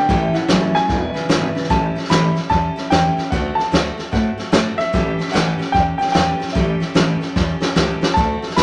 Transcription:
Already playing: G5
0.09 A1 A2 E3 G3 C#4 E4 A4, kick, snare
0.34 A2 E3 G3 C#4 E4 A4 F#5, muted upright bass stroke, snare
0.48 A1 A2 E3 F#3 G3 C#4 E4 A4, snare, hi-hat pedal
0.74 A2 F#3 G3 C#4 E4 A4 G#5, muted upright bass stroke, snare
0.88 E1 E2 B2 G#3 D4 E4 B4, kick, snare
1.14 E2 C#3 D4 E4 B4, muted upright bass stroke, snare
1.29 G#1 E2 C#3 E3 G#3 D4 E4 B4, snare, hi-hat pedal
1.55 E2 C#3 D4 E4 B4, muted upright bass stroke, snare
1.63 snare
1.70 A1 A2 E3 G3 C#4 E4 A4 A5, kick, snare
1.95 G3 C#4 E4 A4, muted upright bass stroke, snare
2.04 snare
2.09 A1 A2 E3 G3 C#4 E4 A4 B5, snare, hi-hat pedal
2.35 G3 C#4 E4 A4, muted upright bass stroke, snare
2.49 E2 G3 C#4 E4 A4 A5, kick, snare
2.76 G3 C#4 E4 A4, muted upright bass stroke, snare
2.90 E2 A2 E3 G3 C#4 E4 A4 G5, snare, hi-hat pedal
3.17 G3 C#4 E4 A4, muted upright bass stroke, snare
3.31 D2 D3 A3 C4 F#4 A4 F#5, kick, snare
3.55 A4 A5, muted upright bass stroke, snare
3.60 C4 F#4
3.71 D2 D3 A3 C4 F#4 A4, snare, hi-hat pedal
3.97 C4 F#4 A4, muted upright bass stroke, snare
4.11 A2 A3 C4 F#4 A4 F#5, kick, snare
4.38 C4 F#4 A4, muted upright bass stroke, snare
4.52 A2 D3 A3 C4 F#4 A4, snare, hi-hat pedal
4.78 C4 F#4 A4 E5, muted upright bass stroke, snare
4.93 A1 A2 E3 G3 C#4 G4 A4, kick, snare
5.18 G3 C#4 G4 A4, muted upright bass stroke, snare
5.28 snare
5.32 A1 A2 E3 G3 C#4 G4 A4 F#5, snare, hi-hat pedal
5.58 G3 C#4 G4 A4, muted upright bass stroke, snare
5.72 E2 G3 C#4 G4 A4 G5, kick, snare
5.98 G3 C#4 G4 A4 G5, muted upright bass stroke, snare
6.08 snare
6.12 E2 A2 E3 G3 C#4 G4 A4 G5, snare, hi-hat pedal
6.40 G3 C#4 G4 A4, muted upright bass stroke, snare
6.48 snare
6.52 A1 A2 E3 G3 C#4 G4 A4 E5, kick, snare
6.80 G3 C#4 G4 A4, muted upright bass stroke, snare
6.94 A1 A2 E3 G3 C#4 G4 A4, snare, hi-hat pedal
7.21 G3 C#4 G4 A4, snare
7.36 E2 G3 C#4 G4 A4, kick, snare
7.60 G3 C#4 G4 A4, muted upright bass stroke, snare
7.75 C#2 A2 E3 G3 C#4 G4 A4, snare, hi-hat pedal
8.01 G3 C#4 G4 A4, muted upright bass stroke, snare
8.14 D2 D3 A3 C4 F#4 A4 A5, kick, snare
8.42 C4 F#4 A4, snare
8.50 snare
8.56 D2 D3 A3 C4 F#4 A4 B5, snare, hi-hat pedal

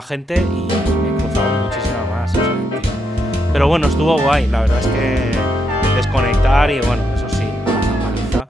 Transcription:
0.35 F2 G3 A3 C4 D#4 F4, kick, ride
0.69 D#3 A3 C4 G4, snare, ride
0.85 D#2 G3 A3 C4 D#4 G4, hi-hat pedal
1.19 kick, ride
1.35 G2 A3 D#4 G4 C5, kick, ride
1.68 G3 C4 D#4 G4 A#4 D#5 F5 A5, muted upright bass stroke
1.84 F2, kick, hi-hat pedal, ride
2.34 C3 G3 A3 C4 D#4 F4 A4, kick, ride
2.70 D#3 A3 C4 G4
2.84 A2 C4 D#4 F4, kick, snare, hi-hat pedal, ride
2.88 A3
3.17 kick, ride
3.33 F2, kick, ride
3.49 D#2
3.65 C2
3.83 D#2 G3 A3 C4 D#4 F4, kick, hi-hat pedal, ride
4.17 G4 D#5 F5 A5, ride
4.33 C2, kick, ride
4.67 G3 C4 D#4 A4, kick, crash
4.82 A1 G3 A3 C4 D#4 F4, hi-hat pedal
5.17 kick, ride
5.33 F1 A3 D#4 G4 C5, kick, ride
5.66 A#3 D#4 G4 D5 D#5 F5 A5
5.82 G1 C4 G4 A4 D#5, kick, snare, hi-hat pedal, ride
6.17 A#3 D#4 G4 D5, kick, ride
6.33 F1 A3 D#4 G4 C5, kick, ride
6.66 G3 C4 D#4 A4, muted upright bass stroke
6.82 A1 D#3 A3 C4 G4, kick, snare, hi-hat pedal, ride
7.16 muted upright bass stroke, kick
7.32 G1, kick, ride
7.65 G3 A3 C4 D#4 F4 G4 D#5 F5 A5, snare
7.82 A1, kick, hi-hat pedal, ride
7.99 snare
8.15 snare, ride
8.32 A#1 G#3 A#3 C4 D4 F4, kick, ride

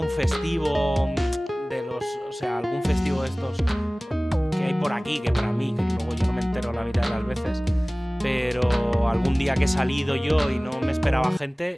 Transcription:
0.02 A#4
0.07 B1
0.23 B1 A#4, kick
0.33 G#4, clap, closed hi-hat
0.65 D#2 A#4, closed hi-hat
0.75 B1 D#5
0.96 B1, kick, closed hi-hat
1.17 F4, kick, snare
1.49 G#4
1.70 A#4
1.91 A#4
2.01 G#4
2.43 F#4
2.64 F4
2.85 D#2 F#3, kick, closed hi-hat, crash
3.06 closed hi-hat
3.17 G#3
3.27 F#2, closed hi-hat
3.38 A#3
3.59 D#2 A#3, kick
3.69 G#3, clap, closed hi-hat
4.01 A#3, closed hi-hat
4.11 D#2 D#4
4.32 D#3, kick, closed hi-hat
4.52 F#3, closed hi-hat
4.85 G#3, closed hi-hat
5.06 A#3
5.16 closed hi-hat
5.26 A#2 A#3, kick
5.36 G#3, clap, closed hi-hat
5.79 D#2 F#3
5.90 closed hi-hat
5.99 D#3, closed hi-hat
6.11 closed hi-hat
6.17 B1 F#3, kick, closed hi-hat
6.24 closed hi-hat
6.41 closed hi-hat
6.53 G#3
6.62 D#2, closed hi-hat
6.74 A#3
6.79 B1
6.94 B1 A#3, kick
7.04 G#3, clap, closed hi-hat
7.36 D#2 A#3, closed hi-hat
7.46 B1 D#4
7.67 A#1, kick, closed hi-hat
7.88 F3, closed hi-hat
8.20 G#3, closed hi-hat
8.42 A#3
8.51 closed hi-hat
8.62 A#1 A#3, kick
8.72 G#3, clap, closed hi-hat
8.93 A#1, kick, cross-stick
9.14 A#1 F#3
9.25 D2, kick, closed hi-hat
9.35 F3, closed hi-hat
9.46 closed hi-hat
9.56 D#2 F#3, kick, closed hi-hat
9.77 closed hi-hat
9.88 G#3
9.98 F#2, closed hi-hat
10.09 A#3
10.30 D#2 A#3, kick
10.40 G#3, clap, closed hi-hat
10.72 A#3, closed hi-hat
10.82 D#2 D#4
11.03 D#3, kick, closed hi-hat
11.24 F#3, closed hi-hat

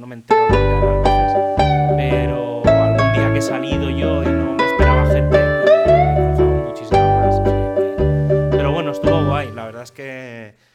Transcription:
0.30 A4
0.49 G1 D4 G4 B4 D5
0.82 D4 G4 D5
1.04 D4 G4 B4 D5 G5
1.35 D4 G4 D5
1.57 D2 D4 G4 B4 D5 G5
1.70 F#5
1.88 D4 G4 D5
2.10 D4 G4 B4 D5
2.64 A1 C#4 E4 A4 C#5 E5
2.95 C#4 E4 C#5
3.17 C#4 E4 A4 C#5
3.49 C#4 E4 C#5
3.71 E2 C#4 E4 A4 C#5
4.02 C#4 E4 C#5
4.25 C#4 E4 A4 C#5
4.59 B4
4.79 D2 D4 G4 A4 C5 D5
5.09 D4 G4 D5
5.31 D4 G4 A4 D5
5.62 D4 G4 D5
5.67 E5
5.85 D2 E4 F#4 A4 D5 F#5
6.16 E4 F#4 D5
6.38 E4 F#4 A4 D5
6.91 G1 D4 G4 B4 D5 G5
7.23 D4 G4 D5
7.45 D4 G4 B4 D5
7.76 D4 G4 D5
7.98 D2 D4 G4 B4 D5
8.29 D4 G4 D5
8.51 D4 G4 B4 D5
9.03 G1 D4 G4 B4 D5

